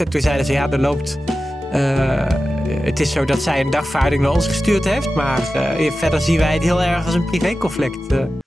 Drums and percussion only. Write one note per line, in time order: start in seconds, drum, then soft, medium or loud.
0.07 floor tom medium
0.24 kick loud
0.24 crash medium
0.59 ride soft
0.92 ride medium
1.27 snare loud
1.27 ride medium
1.62 ride soft
1.96 ride medium
2.31 kick loud
2.31 ride medium
2.65 ride soft
2.99 ride medium
3.33 snare loud
3.33 ride medium
3.68 ride soft
4.01 kick loud
4.01 ride soft
4.35 kick loud
4.35 ride medium
4.69 ride soft
5.02 ride medium
5.37 snare loud
5.37 ride medium
5.72 ride soft
6.05 ride medium
6.39 kick loud
6.39 ride medium
6.73 ride soft
7.07 ride medium
7.41 snare loud
7.41 ride medium
7.76 ride soft
8.10 kick loud
8.10 ride medium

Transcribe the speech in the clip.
En toen zeiden ze ja, er loopt uh, het is zo dat zij een dagvaarding naar ons gestuurd heeft. Maar uh, verder zien wij het heel erg als een privéconflict. Uh.